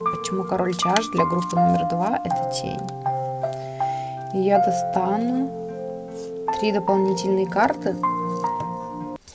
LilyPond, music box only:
\new Staff \with { instrumentName = "Music box" } { \time 3/4 \key bes \lydian \tempo 4 = 79 d'''4 d'''8 c'''8 f''4 | g''4 g''8 e''8 g''4 | f''2 r8 a''8 | bes''4. c'''8 bes''4 | }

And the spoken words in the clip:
Почему король чаш для группы номер два— это тень? И я достану три дополнительные карты.